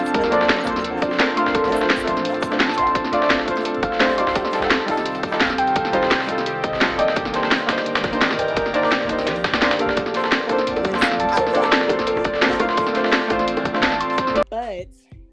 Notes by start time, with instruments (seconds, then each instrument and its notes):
Already playing: analog synth bass F1, analog synth pad C4 D4 F4 A4, synth pluck A5
0.06 closed hi-hat
0.14 synth pluck A#4, kick, closed hi-hat
0.24 snare
0.30 synth stab A#3 D4 A4 D5, synth pluck C5, closed hi-hat
0.40 synth stab A#3 D4 A4 D5, snare
0.49 synth pluck A4, snare, closed hi-hat
0.58 snare
0.64 analog synth bass F1, synth stab A#3 D4 A4, kick, closed hi-hat, open hi-hat
0.70 synth stab C5
0.76 snare, closed hi-hat
0.84 synth pluck A4, closed hi-hat
1.02 synth pluck D5, kick, closed hi-hat
1.11 snare
1.18 synth stab A#3 D4 A4 C5, synth pluck A#4, snare, closed hi-hat
1.29 snare
1.36 analog synth bass D1, synth stab A3 D4 F4 F5, synth pluck C6, closed hi-hat, open hi-hat
1.46 snare
1.55 analog synth bass D1, synth pluck A4, kick, closed hi-hat
1.64 snare
1.71 synth stab A3 D4 F4 C5, snare, closed hi-hat
1.80 synth stab A3 D4 F4 C5, snare
1.90 snare, closed hi-hat
1.99 snare
2.04 analog synth bass A1, synth stab A3 D4 F4, kick, closed hi-hat, open hi-hat
2.10 synth stab C5
2.17 snare, closed hi-hat
2.25 closed hi-hat
2.34 closed hi-hat
2.42 kick, closed hi-hat
2.50 synth stab A3 D4 F4 C5, snare
2.60 synth pluck A5, snare, closed hi-hat
2.69 snare
2.77 synth pluck C6, closed hi-hat, open hi-hat
2.87 closed hi-hat
2.95 synth pluck C5, kick, closed hi-hat
3.04 snare
3.11 synth stab A3 D4 F4 D5, synth pluck D5, closed hi-hat
3.20 synth stab A3 D4 F4 D5, snare
3.30 synth pluck A4, snare, closed hi-hat
3.39 snare
3.45 analog synth bass A1, synth stab A3 D4 F4, kick, closed hi-hat, open hi-hat
3.51 synth stab C5
3.57 snare, closed hi-hat
3.65 analog synth bass D1, synth pluck A4, closed hi-hat
3.74 closed hi-hat
3.83 synth pluck F5, kick, closed hi-hat
3.92 snare
3.99 synth stab A3 D4 F4 C5, synth pluck C5, snare, closed hi-hat
4.10 snare, closed hi-hat
4.16 synth stab G3 D#4 F4 D5, synth pluck C6, closed hi-hat, open hi-hat
4.27 snare
4.35 analog synth bass F1, analog synth pad D#3 C4 G4, synth pluck G4, kick, closed hi-hat
4.45 snare
4.52 synth stab G3 D#4 F4 A4, snare, closed hi-hat
4.61 synth stab G3 D#4 F4 A4, snare
4.70 snare, closed hi-hat
4.80 snare
4.85 analog synth bass C2, synth stab G3 D#4 F4, kick, closed hi-hat, open hi-hat
4.91 synth stab A4
4.97 snare, closed hi-hat
5.05 closed hi-hat
5.15 closed hi-hat
5.23 kick, closed hi-hat
5.31 synth stab G3 D#4 F4 A4, snare
5.41 synth pluck F5, snare, closed hi-hat
5.50 snare
5.58 synth pluck G5, closed hi-hat, open hi-hat
5.67 closed hi-hat
5.76 synth pluck A4, kick, closed hi-hat
5.85 snare
5.92 synth stab G3 D#4 F4 C5, synth pluck C5, closed hi-hat
6.01 synth stab G3 D#4 F4 C5, snare
6.11 synth pluck G4, snare, closed hi-hat
6.20 snare
6.26 analog synth bass C2, synth stab G3 D#4 F4, kick, closed hi-hat, open hi-hat
6.31 synth stab A4
6.38 snare, closed hi-hat
6.46 synth pluck G4, closed hi-hat
6.64 synth pluck D#5, kick, closed hi-hat
6.73 snare
6.80 synth stab G3 D#4 F4 A4, synth pluck A4, snare, closed hi-hat
6.91 snare
6.97 analog synth bass F1, synth stab A#3 D#4 D5 D#5, synth pluck G5, closed hi-hat, open hi-hat
7.08 snare
7.16 analog synth bass C2, synth pluck G4, analog synth pad A#4 D5, kick, closed hi-hat
7.25 snare
7.32 synth stab A#3 D4 D#4 C5, snare, closed hi-hat
7.42 synth stab A#3 D4 D#4 C5, snare
7.51 snare, closed hi-hat
7.60 snare
7.66 analog synth bass G1, synth stab A#3 D4 D#4, kick, snare, closed hi-hat, open hi-hat
7.72 synth stab C5
7.78 snare, closed hi-hat
7.86 closed hi-hat
7.95 snare, closed hi-hat
8.04 kick, snare, closed hi-hat
8.12 synth stab A#3 D4 D#4 C5, closed hi-hat
8.21 synth pluck D#5, snare, closed hi-hat
8.31 snare
8.39 synth pluck G5, closed hi-hat, open hi-hat
8.48 closed hi-hat
8.57 synth pluck A#4, kick, closed hi-hat
8.66 snare
8.73 synth stab A#3 D4 D#4 D5, synth pluck C5, closed hi-hat
8.82 synth stab A#3 D4 D#4 D5, snare
8.92 synth pluck G4, snare, closed hi-hat
9.01 snare
9.06 analog synth bass G1, synth stab A#3 D4 D#4, kick, closed hi-hat, open hi-hat
9.12 synth stab C5
9.18 snare, closed hi-hat
9.27 analog synth bass F2, synth pluck G4, snare, closed hi-hat
9.36 closed hi-hat
9.44 analog synth bass G1, synth pluck D5, kick, snare, closed hi-hat
9.54 snare, closed hi-hat
9.61 synth stab A#3 D4 D#4 C5, synth pluck D5, snare, closed hi-hat
9.71 snare, closed hi-hat
9.78 synth stab A#3 D4 A4 F5, synth pluck G4, closed hi-hat, open hi-hat
9.89 snare
9.97 analog synth bass A#1, analog synth pad C4 F4 A4, synth pluck A4, kick, closed hi-hat
10.06 snare
10.13 synth stab A#3 D4 A4 C5, snare, closed hi-hat
10.22 synth stab A#3 D4 A4 C5, snare
10.32 snare, closed hi-hat
10.41 snare
10.47 analog synth bass F1, synth stab A#3 D4 A4, kick, closed hi-hat, open hi-hat, high bongo
10.52 synth stab C5
10.58 snare, closed hi-hat
10.67 closed hi-hat
10.76 closed hi-hat, high bongo
10.85 kick, closed hi-hat
10.92 synth stab A#3 D4 A4 C5, snare
11.02 synth pluck F5, snare, closed hi-hat
11.11 snare
11.20 synth pluck A5, closed hi-hat, open hi-hat
11.29 closed hi-hat
11.37 synth pluck A#4, kick, closed hi-hat
11.47 snare
11.53 synth stab A#3 D4 A4 D5, synth pluck C5, closed hi-hat
11.62 synth stab A#3 D4 A4 D5, snare
11.72 synth pluck A4, snare, closed hi-hat
11.81 snare
11.87 analog synth bass F1, synth stab A#3 D4 A4, kick, closed hi-hat, open hi-hat, high bongo
11.93 synth stab C5
11.99 snare, closed hi-hat
12.07 synth pluck A4, closed hi-hat
12.17 high bongo
12.24 synth pluck D5, kick, closed hi-hat
12.34 snare
12.41 synth stab A#3 D4 A4 C5, synth pluck A#4, snare, closed hi-hat
12.51 snare
12.59 analog synth bass D1, synth stab A3 D4 F4 F5, analog synth pad A4, synth pluck C6, closed hi-hat, open hi-hat, high bongo
12.69 snare
12.77 analog synth bass D1, synth pluck A4, kick, closed hi-hat
12.87 snare
12.93 synth stab A3 D4 F4 C5, snare, closed hi-hat
13.03 synth stab A3 D4 F4 C5, snare
13.12 snare, closed hi-hat
13.22 snare
13.27 analog synth bass A1, synth stab A3 D4 F4, kick, closed hi-hat, open hi-hat, high bongo
13.33 synth stab C5
13.39 snare, closed hi-hat
13.48 closed hi-hat
13.57 closed hi-hat, high bongo
13.65 kick, closed hi-hat
13.73 synth stab A3 D4 F4 C5, snare
13.83 synth pluck A5, snare, closed hi-hat
13.92 snare
14.00 synth pluck C6, closed hi-hat, open hi-hat
14.10 closed hi-hat
14.18 synth pluck C5, kick, closed hi-hat
14.27 snare
14.34 synth stab A3 D4 F4 D5, synth pluck D5, closed hi-hat